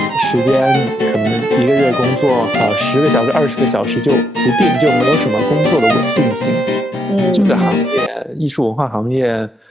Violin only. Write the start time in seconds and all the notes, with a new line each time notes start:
0.12 A#5
0.23 G#5
0.37 C5
0.47 D#5
0.62 G5
0.74 F#5
0.89 A4
1.00 C5
1.15 E5
1.27 F#5
1.42 A4
1.52 C5
1.67 E5
1.79 F5
1.93 D#5
2.04 D5
2.18 C5
2.30 B4
2.44 D5
2.55 F5
2.70 D5
2.81 D#5
4.36 A#5
4.50 G#5
4.62 G5
4.77 E5
4.87 F5
5.03 D#5
5.14 D5
5.28 C5
5.40 B4
5.54 C5
5.66 D5
5.79 F5
5.90 D#5
6.05 D5
6.17 C5
6.31 A#4
6.41 C5
7.60 G4
7.72 A#4
7.86 D5
7.98 D#5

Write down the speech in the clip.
时间可能一个月工作呃十个小时、二十个小时就不定，就没有什么工作的稳定性。嗯，这个行业，艺术文化行业。